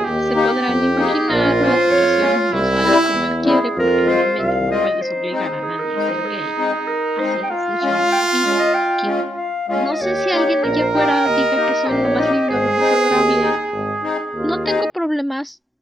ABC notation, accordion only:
X:1
M:2/4
L:1/8
Q:1/4=97
K:Fm
V:1 name="Accordion"
z [B,EG] z [B,EG] | z [B,DF] z [B,DF] | z [G,C=E] z [G,CE] | z [A,CF] z [A,CF] |
[K:Ab] z [A,CE] z [A,CE] | z [A,CE] z [A,CE] | z [A,DF] z [A,DF] | z [A,DF] z [A,DF] |
z [B,EG] z [B,EG] | z [B,EG] z [B,EG] | z [CEA] z [CEA] | z [CEA] z [CEA] |]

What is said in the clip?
se podrán imaginar, la situación no sale como él quiere porque obviamente no puedes obligar a nadie a ser gay. Así no funciona la vida, Q. No sé si alguien allá afuera diga que son lo más lindo, lo más adorable. No tengo problemas